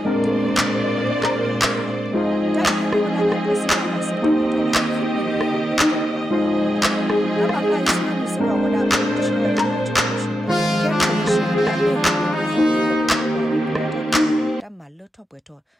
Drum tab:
CP |----x----x--x---|----x-------x---|----x-------x---|----x-------x---|
SD |---------r------|------r--r------|---------r------|------r--r------|

CP |----x----x--x---|----x-------x---|----x-------x---|
SD |---------r------|------r--r------|---------r------|